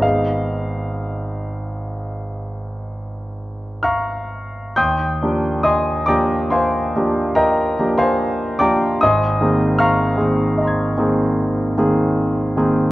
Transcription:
<<
  \new Staff \with { instrumentName = "Grand piano" } { \time 5/4 \key ees \major \tempo 4 = 70 << { f''1 <f'' bes'' des''' f'''>4 | <g'' c''' ees''' g'''>4 <ees'' aes'' c''' ees'''>8 <d'' g'' bes'' d'''>8 <c'' f'' aes'' c'''>4 <bes' ees'' g'' bes''>8. <c'' f'' aes'' c'''>8. <d'' g'' bes'' d'''>8 | <ees'' aes'' c''' ees'''>4 <f'' bes'' des''' f'''>2~ <f'' bes'' des''' f'''>8 r4. | } \\ { r1 r4 | r1 r4 | r2 <ees'' bes'' c''' aes'''>2. | } >> }
  \new Staff \with { instrumentName = "Grand piano" } { \time 5/4 \key ees \major <aes,, aes ces' ees' ees''>1~ <aes,, aes ces' ees' ees''>4 | ees,8 <f bes d' g'>4 <f bes d' g'>4 <f bes d' g'>4 <f bes d' g'>4 <f bes d' g'>8 | aes,,8 <ees bes c' aes'>4 <ees bes c' aes'>4 <ees bes c' aes'>4 <ees bes c' aes'>4 <ees bes c' aes'>8 | }
>>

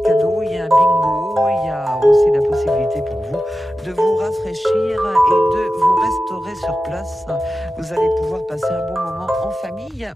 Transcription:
\new Staff \with { instrumentName = "Music box" } { \time 3/4 \key a \minor \tempo 4 = 91 << { e''4 b''8 a''8 g''8. a''16 | gis''8. f''16 e''4. r8 | a''4 e'''8 d'''16 b''16 c'''8. b''16 | a''4 gis''4. r8 |
a''4 e'''8 d'''8 c'''4 | } \\ { a'4 <c'' e''>4 <c'' e''>4 | gis'4 <b' d''>4 <b' d''>4 | a'4 <a' c''>4 <f' a' c''>4 | e'4 <b' e''>4 <b' e''>4 |
a'4 <c'' e''>4 <c'' e''>4 | } >> }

